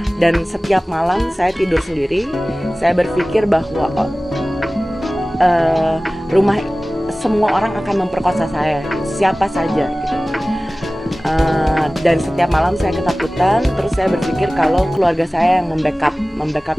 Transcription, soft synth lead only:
2.27 2.35 D#5 medium
2.34 2.92 E5 loud
2.91 3.49 D#5 loud
3.47 4.60 C#5 medium
4.60 5.18 E5 loud
5.17 5.75 F#5 loud
5.74 6.30 G#5 loud
6.86 7.39 E5 medium
7.43 7.93 D5 medium
7.93 8.01 D5 medium
8.00 9.13 C#5 medium
9.13 9.59 E5 loud
9.63 9.71 G#5 medium
9.70 10.26 F#5 loud
10.27 10.79 G#5 loud
11.39 11.97 E5 medium
11.96 12.54 D#5 medium
12.52 13.66 C#5 loud
13.65 13.93 E5 loud
13.93 14.20 E5 loud
14.22 14.80 F#5 loud
14.78 14.97 G#5 loud

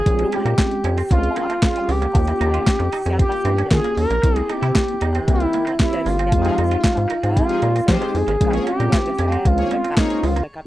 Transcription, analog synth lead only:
0.00 0.36 G#4 loud
0.34 1.11 G4 loud
1.12 1.35 F4 loud
1.38 1.61 F4 medium
1.64 1.92 F4 loud
1.91 3.20 G4 loud
3.21 3.68 G4 loud
3.73 3.96 G#4 loud
3.99 4.37 A#4 loud
4.37 4.52 G#4 loud
4.51 5.28 G4 loud
5.29 5.77 E4 loud
5.81 6.09 E4 loud
6.08 7.37 F4 loud
7.38 7.92 F4 loud
7.90 8.18 G4 loud
8.16 8.68 G#4 loud
8.69 9.48 G4 loud
9.47 9.72 F4 loud
9.73 9.96 F4 medium
9.99 10.26 D#4 medium
10.25 10.44 F4 loud

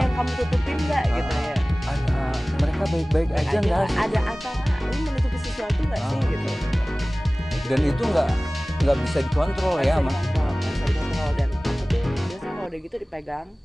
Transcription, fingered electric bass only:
0.00 0.33 D#2 medium
0.41 0.98 D#2 loud
1.18 1.26 A#1 medium
1.31 1.39 C#2 medium
1.56 1.74 D#2 loud
1.82 2.40 A#1 medium
2.47 3.05 D#2 medium
3.25 3.37 A#1 medium
3.37 3.46 D#2 medium
3.51 3.59 F#2 medium
3.89 3.98 A#1 medium
4.54 5.12 G#1 medium
5.32 5.40 D#2 medium
5.44 5.53 F#1 medium
5.58 muted fingered electric bass stroke soft
5.70 5.88 G#1 medium
5.96 6.54 G#2 medium
6.61 7.19 G#1 medium
7.39 7.47 D#2 medium
7.52 7.60 F#1 medium
7.77 7.94 G#1 loud
8.03 8.61 D#2 medium
8.68 9.26 D#2 medium
9.46 9.54 A#1 medium
9.58 9.67 C#2 medium
9.84 10.01 D#2 loud
10.10 10.68 F#2 medium
10.75 11.33 F#1 loud
11.53 11.61 C#2 medium
11.65 11.74 A#1 medium
11.79 12.10 F#1 medium
12.17 12.26 F#2 medium

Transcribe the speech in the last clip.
yang kamu tutupin nggak gitu ah, ah, ya? Ad- ah, mereka baik-baik Baik aja nggak sih? Ada atau nggak? Lu menutupi sesuatu nggak Ah, sih oke. gitu gitu. Dan gitu. itu nggak nggak bisa dikontrol nggak ya bisa dikontrol nggak bisa dikontrol. Iya. dan aku tuh biasanya kalau udah gitu dipegang.